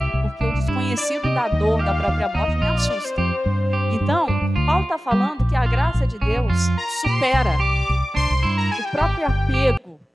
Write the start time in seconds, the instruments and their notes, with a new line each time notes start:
Already playing: clean electric guitar G4, analog synth lead E5
0.13 fretless electric bass C2
0.40 fretless electric bass C2, clean electric guitar D4
0.54 fretless electric bass C2
0.68 fretless electric bass G2, clean electric guitar E4
0.97 analog synth lead D5
1.24 fretless electric bass C3, clean electric guitar G4, analog synth lead D#5
1.52 fretless electric bass D#2
1.79 clean electric guitar G4, analog synth lead F5
2.07 fretless electric bass D#2
2.35 fretless electric bass D#2, clean electric guitar D#4, analog synth lead D#5
2.48 fretless electric bass D#2
2.61 fretless electric bass A#1, clean electric guitar F4
2.77 analog synth lead D5
2.90 analog synth lead D5
3.04 analog synth lead C5
3.18 fretless electric bass F2, clean electric guitar G4
3.46 fretless electric bass G2
3.73 clean electric guitar G4
4.00 fretless electric bass G2
4.28 fretless electric bass G2, clean electric guitar D4
4.41 fretless electric bass G2
4.56 fretless electric bass D2, clean electric guitar F4
5.11 fretless electric bass G3, clean electric guitar G4
5.39 fretless electric bass A#1
5.66 clean electric guitar F4
5.94 fretless electric bass A#1
6.21 fretless electric bass A#1, clean electric guitar C#4
6.36 fretless electric bass A#1
6.50 fretless electric bass F2, clean electric guitar F4
6.77 analog synth lead A#5
7.04 fretless electric bass A#2, clean electric guitar G4, analog synth lead C6
7.33 fretless electric bass C2
7.60 clean electric guitar G4, analog synth lead D6
7.89 fretless electric bass C2
8.15 fretless electric bass C2, clean electric guitar D4, analog synth lead C6
8.30 fretless electric bass C2
8.43 fretless electric bass G2, clean electric guitar E4
8.58 analog synth lead A#5
8.72 analog synth lead G#5
8.85 analog synth lead G5
8.98 fretless electric bass G#1, clean electric guitar G4
9.28 fretless electric bass G1
9.54 clean electric guitar G4